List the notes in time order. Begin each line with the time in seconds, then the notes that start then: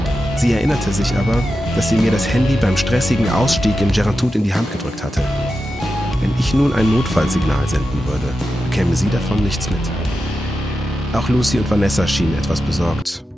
0.05 C#1 C#2 E5, kick, open hi-hat
0.37 C#1 C#2 F#5, open hi-hat
0.69 G#1 G#2 G#5, snare, open hi-hat
1.01 B1 B2 F#5, kick, open hi-hat
1.33 C#1 C#2, kick, open hi-hat
1.51 E5
1.65 E1 E2 E5, open hi-hat
1.96 F#1 F#2 C#5, snare, open hi-hat
2.29 G#1 G#2, kick, open hi-hat
2.59 F#1 F#2 C#5, kick, open hi-hat
2.94 open hi-hat
3.24 E1 E2 E5, snare, open hi-hat
3.57 C#1 C#2, kick, open hi-hat
3.89 B1 B2, kick, open hi-hat
4.21 open hi-hat
4.53 snare, open hi-hat
4.85 open hi-hat
5.17 C#1 C#2 E5, kick, open hi-hat
5.49 C#1 C#2 F#5, open hi-hat
5.80 G#1 G#2 G#5, snare, open hi-hat
6.11 B1 B2 C#6, kick, open hi-hat
6.46 C#1 C#2, kick, open hi-hat
6.77 E1 E2, open hi-hat
7.09 F#1 F#2, snare, open hi-hat
7.42 G#1 G#2, kick, open hi-hat
7.74 B1 B2, kick, open hi-hat
8.06 open hi-hat
8.39 snare, open hi-hat
8.73 open hi-hat
9.05 F#1 F#2, high tom
9.38 C#1 C#2, kick
9.71 E1 E2, kick
9.89 mid tom
10.05 C#1 C#2 G#2 C#3, kick, crash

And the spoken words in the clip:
Sie erinnerte sich aber, dass sie mir das Handy beim stressigen Ausstieg in Gerantut in die Hand gedrückt hatte. Wenn ich nun ein Notfallsignal senden würde, bekäme sie davon nichts mit. Auch Lucy und Vanessa schienen etwas besorgt.